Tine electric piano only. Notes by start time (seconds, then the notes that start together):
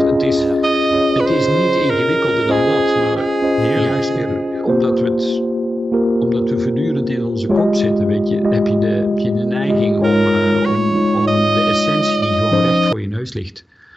Already playing: C#4
0.00 F4 G#4 D#5
0.93 C#4 F4 G#4 C#5
1.01 D#5
2.49 C#4 F4 C5 D#5
3.42 C#4 F4 C5 D#5
4.67 A#3 F4 G4 C5
5.92 A#3 F4 G4 A#4
7.49 G#3 F4 G4 C#5
7.58 D#5
8.43 G#3 F4 G4 D#5
9.68 G#3 F4 G4 D#5
10.01 G#3 D#4 F4 C#5
10.94 G#3 D#4 F4 C#5
12.51 F3 C#4 D#4 C5